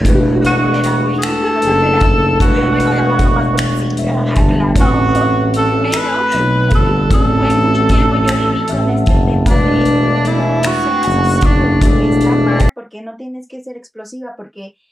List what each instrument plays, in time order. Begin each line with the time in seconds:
0.03 tuba E1, tine electric piano A3 D4 E4, kick, closed hi-hat
0.08 tine electric piano F#4 B4
0.45 tenor saxophone F#4, closed hi-hat
0.84 closed hi-hat
1.18 tenor saxophone G#4, closed hi-hat
1.23 tenor saxophone A4, finger snap
1.62 tuba F#1, closed hi-hat
2.00 tuba F#1, kick, closed hi-hat
2.38 tuba E1, tine electric piano A3 D4 E4, tenor saxophone F#4, kick, closed hi-hat
2.43 tine electric piano F#4 B4
2.80 closed hi-hat
3.19 kick, closed hi-hat
3.58 finger snap, closed hi-hat
3.97 tuba E1, tine electric piano E5, closed hi-hat
4.36 tuba G1, tine electric piano A5, kick, closed hi-hat
4.74 tuba A1, tine electric piano A3 C4 E4, kick, closed hi-hat
4.79 tine electric piano F#4 B4, tenor saxophone F#4
5.15 closed hi-hat
5.54 tenor saxophone A4, closed hi-hat
5.92 finger snap, closed hi-hat
5.97 tenor saxophone B4
6.32 tuba B1, closed hi-hat
6.71 tuba G1, kick, closed hi-hat
6.75 tenor saxophone A4
7.09 tuba A1, tine electric piano A3 C4 E4, kick, closed hi-hat
7.14 tine electric piano F#4 D5, tenor saxophone A4
7.50 closed hi-hat
7.89 kick, closed hi-hat
8.28 finger snap, closed hi-hat
8.68 tuba A1, tine electric piano E5, closed hi-hat
8.89 tine electric piano F#5
9.06 tuba F#1, tine electric piano A5, kick, closed hi-hat
9.45 tuba E1, tine electric piano A3 D4 E4, kick, closed hi-hat
9.50 tenor saxophone D4, tine electric piano F#4 B4
9.85 closed hi-hat
10.25 tenor saxophone E4, closed hi-hat
10.63 tenor saxophone F#4, finger snap, closed hi-hat
11.03 tuba F#1, closed hi-hat
11.41 tuba F#1, kick, closed hi-hat
11.45 tenor saxophone D4
11.80 tuba E1, tine electric piano A3 D4 E4, kick, closed hi-hat
11.84 tenor saxophone D4, tine electric piano F#4 G#4
11.93 tine electric piano A4
12.21 closed hi-hat
12.60 kick, closed hi-hat